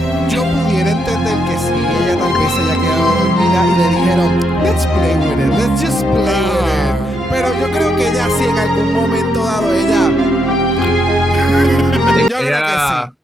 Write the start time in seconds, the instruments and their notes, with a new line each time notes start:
Already playing: double bass section E1, cello section E2, viola section C4, violin section G4 C5 E5
0.08 viola section C#4
0.38 viola section C4, violin section F5
0.69 violin section G5
0.97 double bass section F1, cello section F2, viola section C4, violin section F4 C5 G#5
1.28 viola section D#4
1.58 viola section A#3 F4, violin section F4 G#5
1.88 viola section G#3
2.18 double bass section F1, cello section F2, viola section A#3 C4, violin section G4 C5 C6
2.49 violin section E6
2.78 viola section C4 E4, violin section G4 C5 C6
3.08 viola section G3
3.37 double bass section F1, cello section F2, viola section G#3 F4, violin section F4 A#5
3.68 viola section A#3
3.97 viola section C4 F4, violin section G#4 G#5
4.28 viola section C4
4.58 double bass section D#2, cello section D#2, viola section C4, violin section G4 D#5
4.91 violin section F4
5.20 double bass section C#2, cello section C#2, viola section A#3 C#4, violin section F4 A#4 F5
5.53 violin section F5
5.84 cello section C2, double bass section C2, viola section G3 D#4, violin section G4 C5
6.48 double bass section C2, cello section C2, viola section G3 E4, violin section G4 C5
6.81 cello section C#2
7.12 double bass section F1, viola section C4 G#4, cello section F4, violin section F5
7.43 cello section G4, violin section G5
7.59 cello section G#4, violin section G#5
7.73 viola section D#4, cello section G4, violin section G5
8.05 cello section G#4, violin section G#5
8.20 cello section C5, violin section C6
8.34 viola section C#4, cello section A#4, violin section A#5
8.96 viola section C4 G4
9.27 viola section A#3
9.57 double bass section E1, viola section C4 G4, cello section E4, violin section E5
9.86 viola section C#4
10.17 viola section C4, cello section F4, violin section F5
10.48 cello section G4, violin section G5
10.77 double bass section F1, viola section C4 F4, cello section G#4, violin section G#5
11.07 viola section D#4
11.36 viola section C#4 F4
11.66 viola section C4
11.95 viola section A#3 G4, cello section A#4, violin section A#5
12.25 viola section C#4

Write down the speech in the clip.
Yo pudiera entender que si ella tal vez se haya quedado dormida y le dijeron, let's play with it, let's just play Ah. with it. Pero yo creo que ella sí en algún momento dado, ella... Sí, Yo creo que sí.